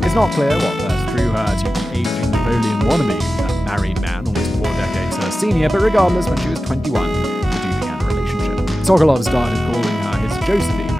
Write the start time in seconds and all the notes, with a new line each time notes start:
0.03 F#1 E3 F#3 A3 C#4 E4 F#4, kick, closed hi-hat
0.22 closed hi-hat
0.31 muted clean electric guitar stroke, closed hi-hat, tambourine
0.50 A1 C#4 A4, closed hi-hat
0.61 snare, clap, closed hi-hat, tambourine
0.79 B3, muted fingered electric bass stroke, closed hi-hat
0.89 F#1 F#4, muted clean electric guitar stroke, kick, closed hi-hat, tambourine
1.08 E4, closed hi-hat
1.18 F#1 C#4 E4, kick, closed hi-hat, tambourine
1.37 muted clean electric guitar stroke, closed hi-hat
1.47 F#2, kick, closed hi-hat, tambourine
1.65 B3, kick, closed hi-hat
1.75 B3, snare, clap, closed hi-hat, tambourine
1.94 F#2, muted clean electric guitar stroke, closed hi-hat
2.04 E3 G#3 A3 C#4, open hi-hat, tambourine
2.23 D#1 C#4, closed hi-hat
2.33 E1 F#3 G#3 B3 D#4 E4, kick, closed hi-hat
2.52 closed hi-hat
2.62 muted clean electric guitar stroke, closed hi-hat, tambourine
2.81 F#1 C#4 G#4, kick, closed hi-hat
2.91 snare, clap, closed hi-hat, tambourine
3.10 D#4, muted fingered electric bass stroke, closed hi-hat
3.20 E1 E4, muted clean electric guitar stroke, open hi-hat, tambourine
3.39 C#4, kick, closed hi-hat
3.49 E1 B3, kick, closed hi-hat, tambourine
3.67 muted clean electric guitar stroke, closed hi-hat
3.78 E2, kick, closed hi-hat, tambourine
3.96 F#3, kick, closed hi-hat
4.07 kick, closed hi-hat
4.26 E1, closed hi-hat
4.35 E1 F#3 G#3 B3 D#4, snare, open hi-hat
4.54 D#1, kick, closed hi-hat
4.64 E1 F#3 G#3 B3 E4 D#5, kick, closed hi-hat, crash
4.83 closed hi-hat
4.93 E1, muted clean electric guitar stroke, closed hi-hat
5.12 C#4 D#4, closed hi-hat
5.22 B3, snare, clap, closed hi-hat
5.41 closed hi-hat
5.51 B1 B3, muted clean electric guitar stroke, kick, closed hi-hat
5.69 D#4 E4, closed hi-hat
5.80 muted fingered electric bass stroke, kick, closed hi-hat
5.98 E2 C#4, closed hi-hat
6.08 F#3 G#3 B3 D#5, muted clean electric guitar stroke, kick, closed hi-hat
6.27 E1 B3, kick, closed hi-hat
6.38 B1, snare, clap, closed hi-hat
6.56 C#4, closed hi-hat
6.66 D#1, muted clean electric guitar stroke, closed hi-hat
6.85 D#4, closed hi-hat
6.95 F#3 G#3 B3 D#4 E4 G#4, kick, closed hi-hat
7.14 E1, muted clean electric guitar stroke, closed hi-hat
7.24 C#4, closed hi-hat
7.42 F#1 F#4, kick, closed hi-hat
7.53 muted fingered electric bass stroke, snare, clap, closed hi-hat
7.71 F#1, closed hi-hat
7.82 B3 D#4, closed hi-hat
8.00 G#1 G#4, kick, closed hi-hat
8.10 E1 G#3, kick, closed hi-hat
8.29 muted clean electric guitar stroke, closed hi-hat
8.39 F#3 G#3 B3 D#4, kick, closed hi-hat
8.58 F#1 B3, kick, closed hi-hat
8.68 G#1, snare, clap, closed hi-hat
8.87 C#4, closed hi-hat
8.97 E1, muted clean electric guitar stroke, closed hi-hat
9.16 B3, closed hi-hat
9.26 E1 E3 G#3 B3 C#4 F#4 D#5, kick, closed hi-hat
9.45 closed hi-hat
9.55 E1, muted clean electric guitar stroke, closed hi-hat
9.73 B3 E4, closed hi-hat
9.84 G#3, snare, clap, closed hi-hat
10.03 closed hi-hat
10.12 B1 C#4, muted clean electric guitar stroke, kick, closed hi-hat
10.31 C#4 F#4, closed hi-hat
10.41 E4, muted fingered electric bass stroke, kick, closed hi-hat
10.60 E2 B3, closed hi-hat
10.70 E3 G#3 B3 D#4, muted clean electric guitar stroke, kick, closed hi-hat
10.89 E1 G#3 D#4, kick, closed hi-hat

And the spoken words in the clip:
It's not clear what first drew her to the aging Napoleon wannabe, a married man almost four decades her senior, but regardless, when she was 21, the two began a relationship. Sokolov started calling her his Josephine,